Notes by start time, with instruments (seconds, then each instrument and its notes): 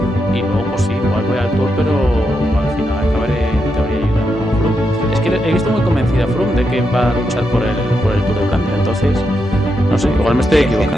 Already playing: analog synth pad D4 B4 D5, violin section D5
0.01 double bass section G1, cello section G2, analog synth bass G2, viola section G3 B3, analog synth pad G3, synth arpeggio sound G3, violin section G4
0.14 analog synth bass G2, cello section G2, viola section B3 D4, synth arpeggio sound B3
0.28 double bass section G1, cello section G2, analog synth bass G3, viola section B3, synth arpeggio sound D4
0.40 analog synth bass G2, cello section G2, viola section B3 D4, synth arpeggio sound G4
0.52 double bass section G1, cello section G2, analog synth bass G2, viola section G3 B3, synth arpeggio sound G3
0.65 cello section G2, analog synth bass G3, viola section B3 D4, synth arpeggio sound D4
0.78 double bass section G1, analog synth bass G2, cello section G2, viola section B3, synth arpeggio sound G4
0.91 analog synth bass G2
1.03 double bass section G1, cello section G2, analog synth bass G2, viola section G3 B3, synth arpeggio sound G3
1.15 analog synth bass G2, cello section G2, viola section B3 D4, synth arpeggio sound G4
1.28 double bass section G1, cello section G2, analog synth bass G3, viola section B3, synth arpeggio sound D4
1.40 analog synth bass G2
1.52 double bass section G1, analog synth bass G2, cello section G2, viola section G3 B3, synth arpeggio sound G3
1.65 cello section G2, analog synth bass G3, viola section B3 D4, synth arpeggio sound D4
1.77 double bass section G1, analog synth bass G2, cello section G2, viola section B3, synth arpeggio sound G4
1.90 analog synth bass G2, cello section G2, viola section B3 D4, synth arpeggio sound G4
2.01 analog synth bass D2, double bass section D2, cello section D2, synth arpeggio sound D3, viola section F#3 A3, analog synth pad A3 A4, violin section D5, taiko
2.14 analog synth bass D2, cello section D2, synth arpeggio sound F#3, viola section A3 D4
2.27 double bass section D2, cello section D2, analog synth bass D3, viola section A3, synth arpeggio sound A3
2.40 analog synth bass D2, cello section D2, viola section A3 D4, synth arpeggio sound D4
2.52 analog synth bass D2, double bass section D2, cello section D2, synth arpeggio sound D3, viola section F#3 A3, taiko
2.64 cello section D2, analog synth bass D3, synth arpeggio sound A3, viola section A3 D4
2.77 analog synth bass D2, double bass section D2, cello section D2, viola section A3, synth arpeggio sound D4
2.90 analog synth bass D2
3.02 analog synth bass D2, double bass section D2, cello section D2, synth arpeggio sound D3, viola section F#3 A3, violin section F#4, taiko
3.15 analog synth bass D2, cello section D2, viola section A3 D4, synth arpeggio sound D4
3.28 double bass section D2, cello section D2, analog synth bass D3, synth arpeggio sound A3, viola section A3
3.40 analog synth bass D2
3.52 cello section D2, analog synth bass D2, double bass section D2, synth arpeggio sound D3, viola section F#3 A3, taiko
3.65 cello section D2, analog synth bass D3, synth arpeggio sound A3, viola section A3 D4
3.77 analog synth bass D2, cello section D2, double bass section D2, viola section A3, synth arpeggio sound D4
3.90 analog synth bass D2, cello section D2, viola section A3 D4, synth arpeggio sound D4
4.02 double bass section A1, cello section A2, analog synth bass A2, analog synth pad E3 E4 C#5, viola section A3 C#4, synth arpeggio sound A3, violin section A4 C#5, taiko
4.15 cello section A2, analog synth bass A2, viola section C#4 E4, synth arpeggio sound C#4
4.26 double bass section A1, cello section A2, analog synth bass A3, viola section C#4, synth arpeggio sound E4
4.40 analog synth bass A2, cello section A2, viola section C#4 E4, synth arpeggio sound A4
4.52 double bass section A1, analog synth bass A2, cello section A2, viola section A3 C#4, synth arpeggio sound A3, taiko
4.64 cello section A2, analog synth bass A3, viola section C#4 E4, synth arpeggio sound E4
4.76 double bass section A1, analog synth bass A2, cello section A2, viola section C#4, synth arpeggio sound A4
4.90 analog synth bass A2
5.01 double bass section A1, analog synth bass A2, cello section A2, viola section A3 C#4, synth arpeggio sound A3, taiko
5.14 analog synth bass A2, cello section A2, viola section C#4 E4, synth arpeggio sound A4
5.26 double bass section A1, cello section A2, analog synth bass A3, viola section C#4, synth arpeggio sound E4
5.40 analog synth bass A2
5.52 double bass section A1, analog synth bass A2, cello section A2, viola section A3 C#4, synth arpeggio sound A3, taiko high
5.64 cello section A2, analog synth bass A3, viola section C#4 E4, synth arpeggio sound E4, taiko mid
5.77 double bass section A1, analog synth bass A2, cello section A2, viola section C#4, synth arpeggio sound A4, taiko mid
5.90 cello section A2, analog synth bass A2, viola section C#4 E4, synth arpeggio sound A4, taiko low
6.02 double bass section B1, cello section B2, analog synth bass B2, viola section F#3 B3, analog synth pad F#3 D4 B4 D5, synth arpeggio sound B3, violin section F#4 D5, taiko
6.15 analog synth bass B2, cello section B2, viola section B3 D4, synth arpeggio sound D4
6.28 double bass section B1, cello section B2, viola section B3, analog synth bass B3, synth arpeggio sound F#4
6.40 cello section B2, analog synth bass B2, viola section B3 D4, synth arpeggio sound B4
6.52 double bass section B1, cello section B2, analog synth bass B2, viola section F#3 B3, synth arpeggio sound B3, taiko
6.65 cello section B2, viola section B3 D4, analog synth bass B3, synth arpeggio sound F#4
6.77 double bass section B1, cello section B2, analog synth bass B2, viola section B3, synth arpeggio sound B4
6.92 analog synth bass B2
7.02 double bass section B1, analog synth bass B2, cello section B2, viola section F#3 B3, synth arpeggio sound B3, taiko
7.15 cello section B2, analog synth bass B2, viola section B3 D4, synth arpeggio sound B4
7.27 double bass section B1, cello section B2, viola section B3, analog synth bass B3, synth arpeggio sound F#4
7.41 analog synth bass B2
7.53 double bass section B1, cello section B2, analog synth bass B2, viola section F#3 B3, synth arpeggio sound B3, taiko
7.65 cello section B2, viola section B3 D4, analog synth bass B3, synth arpeggio sound F#4
7.77 double bass section B1, analog synth bass B2, cello section B2, viola section B3, synth arpeggio sound B4
7.90 analog synth bass B2, cello section B2, viola section B3 D4, synth arpeggio sound B4
8.02 double bass section G1, analog synth bass G2, cello section G2, synth arpeggio sound G3, viola section G3 B3, analog synth pad G3, violin section G4, taiko
8.15 analog synth bass G2, cello section G2, synth arpeggio sound B3, viola section B3 D4
8.27 double bass section G1, cello section G2, analog synth bass G3, viola section B3, synth arpeggio sound D4
8.40 analog synth bass G2, cello section G2, viola section B3 D4, synth arpeggio sound G4
8.53 double bass section G1, analog synth bass G2, cello section G2, synth arpeggio sound G3, viola section G3 B3, taiko
8.64 cello section G2, analog synth bass G3, viola section B3 D4, synth arpeggio sound D4
8.77 double bass section G1, analog synth bass G2, cello section G2, viola section B3, synth arpeggio sound G4
8.90 analog synth bass G2
9.02 double bass section G1, analog synth bass G2, cello section G2, synth arpeggio sound G3, viola section G3 B3, taiko
9.14 analog synth bass G2, cello section G2, viola section B3 D4, synth arpeggio sound G4
9.28 double bass section G1, cello section G2, analog synth bass G3, viola section B3, synth arpeggio sound D4
9.40 analog synth bass G2
9.52 double bass section G1, analog synth bass G2, cello section G2, viola section G3 B3, synth arpeggio sound G3, taiko
9.65 cello section G2, analog synth bass G3, viola section B3 D4, synth arpeggio sound D4
9.77 double bass section G1, analog synth bass G2, cello section G2, viola section B3, synth arpeggio sound G4
9.89 analog synth bass G2, cello section G2, viola section B3 D4, synth arpeggio sound G4
10.02 analog synth bass D2, double bass section D2, cello section D2, synth arpeggio sound D3, viola section F#3 A3, analog synth pad F#3 A4, violin section F#4 D5, taiko
10.15 analog synth bass D2, cello section D2, synth arpeggio sound F#3, viola section A3 D4
10.27 double bass section D2, cello section D2, analog synth bass D3, viola section A3, synth arpeggio sound A3
10.38 cello section D2, analog synth bass D2, viola section A3 D4, synth arpeggio sound D4
10.51 double bass section D2, cello section D2, analog synth bass D2, synth arpeggio sound D3, viola section F#3 A3, taiko
10.64 cello section D2, analog synth bass D3, viola section A3 D4, synth arpeggio sound A3
10.76 double bass section D2, analog synth bass D2, cello section D2, viola section A3, synth arpeggio sound D4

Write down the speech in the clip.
y luego pues sí, igual voy al Tour, pero al final acabaré en teoría ayudando a Froome. Es que he visto muy convencida a Froome de que va a luchar por el, por el Tour de Francia, entonces, no sé, igual me estoy equivocando.